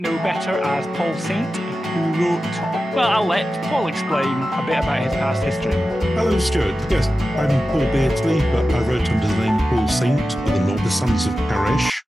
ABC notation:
X:1
M:4/4
L:1/8
Q:"Swing" 1/4=202
K:A
V:1 name="Upright piano"
z [ega] [e=g] [Ac]4- [Ac]- | [Ac] z6 z | z [ega] [e=g] [Ac]4- [Ac]- | [Ac] z2 [=c'^d'e'] [c'e'] [c'e'] [=gc'] [ea] |
z [=c^de] [ce] [ce] [A^c] [Ac] [Ac] [FB] | [FB] [FB] A4 z2 | z [=c^de] [ce] [ce] [A^c] [Ac] [Ac] [FB] | [FB] [FB] [EA]4 z a- |
a f e d3 [cd] z | z4 z [ab=c'] [ac'] [ac'] |]
V:2 name="Steel-string acoustic guitar"
[A,,E,F,A,CF] [F,A,CF] [F,A,CF] [F,A,CF] [A,,E,F,A,CF] [F,A,CF] [F,A,CF] [F,A,CF] | [A,,E,F,A,CF] [F,A,CF] [F,A,CF] [F,A,CF] [A,,E,F,A,CF] [F,A,CF] [F,A,CF] [F,A,CF] | [A,,E,F,A,CF] [F,A,CF] [F,A,CF] [F,A,CF] [A,,E,F,A,CF] [F,A,CF] [F,A,CF] [F,A,CF] | [A,,E,F,A,CF] [F,A,CF] [F,A,CF] [F,A,CF] [A,,E,F,A,CF] [F,A,CF] [F,A,CF] [F,A,CF] |
[A,,E,F,A,CF] [F,A,CF] [A,,E,F,A,CF] [F,A,CF] [F,A,CF] [F,A,CF] [A,,E,F,A,CF] [F,A,CF] | [A,,E,F,A,CF] [F,A,CF] [A,,E,F,A,CF] [F,A,CF] [F,A,CF] [F,A,CF] [A,,E,F,A,CF] [F,A,CF] | [A,,E,F,A,CF] [F,A,CF] [A,,E,F,A,CF] [F,A,CF] [F,A,CF] [F,A,CF] [A,,E,F,A,CF] [F,A,CF] | [A,,E,F,A,CF] [F,A,CF] [A,,E,F,A,CF] [F,A,CF] [F,A,CF] [F,A,CF] [A,,E,F,A,CF] [F,A,CF] |
[D,F,B,FA] [FA] [D,F,B,FA] [B,FA] [F,B,FA] [B,FA] [D,F,B,FA] [B,FA] | [D,F,B,FA] [B,FA] [D,F,B,FA] [B,FA] [F,B,FA] [B,FA] [D,F,B,FA] [FA] |]
V:3 name="Clean electric guitar" clef=bass
[A,,E,]2 [A,,F,]2 [A,,F,]2 [A,,E,]2 | [A,,E,]2 [A,,F,]2 [A,,F,]2 [A,,E,]2 | [A,,E,]2 [A,,F,]2 [A,,F,]2 [A,,E,]2 | [A,,E,]2 [A,,F,]2 [A,,F,]2 [A,,E,]2 |
[A,,E,]2 [A,,F,]2 [A,,E,]2 [A,,F,]2 | [A,,E,]2 [A,,F,]2 [A,,E,]2 [A,,F,]2 | [A,,E,]2 [A,,F,]2 [A,,E,]2 [A,,F,]2 | [A,,E,]2 [A,,F,]2 [A,,E,]2 [A,,F,]2 |
[D,A,]2 [D,B,]2 [D,A,]2 [D,B,]2 | [D,A,]2 [D,B,]2 [D,A,]2 [D,B,]2 |]
V:4 name="Upright bass" clef=bass
z8 | z8 | z8 | z8 |
A,,2 G,,2 F,, z =F,, z | E,,2 C,,2 F,,,2 G,,,2 | A,,,2 F,,,2 G,,,2 A,,,2 | C,,2 D,,2 E,,2 F,, z |
D,,2 B,,2 A,, z G,,2 | F,,2 E,,2 D,,2 B,,, z |]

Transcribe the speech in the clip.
know better as Paul Saint, who wrote. Well, I'll let Paul explain a bit about his past history. Hello, Stuart. Yes, I'm Paul Beardsley, but I wrote under the name Paul Saint for the novel The Suns of Caresh,